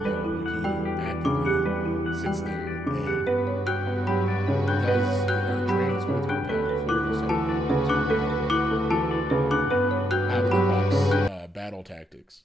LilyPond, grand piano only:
\new Staff \with { instrumentName = "Grand piano" } { \clef bass \time 4/4 \key e \dorian \tempo 4 = 149 g8 r4 g8 r4 cis8 r8 | g8 r4 g8 r4 cis8 r8 | \key g \lydian b8 r4 b8 fis8 r8 cis8 r8 | b8 r4 b8 fis8 r8 cis8 r8 |
a8 r4 a8 e8 r8 cis8 r8 | a8 r4 a8 e8 r8 cis8 r8 | b8 r4 b8 fis8 r8 cis8 r8 | }